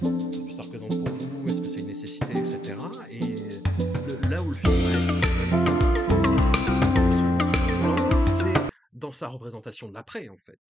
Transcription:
0.01 F3 C4 D4 A4, shaker
0.19 shaker
0.33 shaker
0.48 shaker
0.62 shaker
0.89 F3 C4 D4 A4, shaker
1.06 frame drum, shaker
1.20 shaker
1.45 F3 C4 D4, shaker
1.49 A4
1.64 shaker
1.77 shaker
2.06 shaker
2.21 frame drum, shaker
2.33 F3 B3 D4 G4, shaker
2.50 shaker
2.64 shaker
2.79 shaker
2.93 shaker
3.20 F3 B3 D4 A4, shaker
3.37 shaker
3.51 shaker
3.65 mid tom
3.78 F3 B3 D4 B4, shaker
3.94 frame drum, shaker
4.08 shaker
4.23 mid tom
4.37 shaker
4.53 shaker
4.63 F2 F3 C4 D4 E4 A4, kick, crash, shaker
4.81 shaker
4.94 F4
5.09 D4, shaker
5.22 A4, kick, cross-stick, shaker
5.39 shaker
5.51 F3 C4 F4 A4 E5
5.66 D4, frame drum, shaker
5.81 kick, shaker
5.95 A4, shaker
6.07 C2 F3 C4 E4, mid tom
6.11 A4
6.24 C4, shaker
6.38 C4 D4, kick, shaker
6.54 cross-stick, shaker
6.67 C2 C4 F4
6.82 D4, mid tom, frame drum, shaker
6.95 F2 F3 C4 E4 A4, kick, shaker
7.11 shaker
7.40 D4, shaker
7.54 kick, cross-stick, shaker
7.68 A4, shaker
7.81 F3 C4 D4 E4 C5
7.97 C4, shaker
8.11 D4 E4, kick, shaker
8.27 mid tom, shaker
8.40 F4
8.55 D4, frame drum, shaker

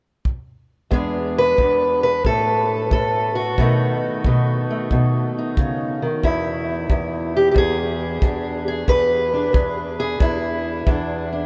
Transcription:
0.25 kick
0.91 E2 G#3 B3 D4 G#4, kick
1.38 B4
1.58 E2 D4, kick
2.03 B4
2.25 A2 A4, kick
2.91 A2 A4, kick
3.35 F#4
3.58 B2 D#3 A3 D#4, kick
4.24 B2 D#4, kick
4.70 A3
4.91 B2, kick
5.38 D#4
5.57 C#3, kick
6.02 D#3
6.23 E2 E4, kick
6.90 E2, kick
7.37 G4
7.51 E2 G4
7.56 G#4, kick
8.22 E2 D4, kick
8.68 G#4
8.88 E2 B4, kick
9.33 D4
9.53 E2, kick
10.00 G#4
10.20 E2 E4, kick
10.87 E2 D4, kick
11.33 D4

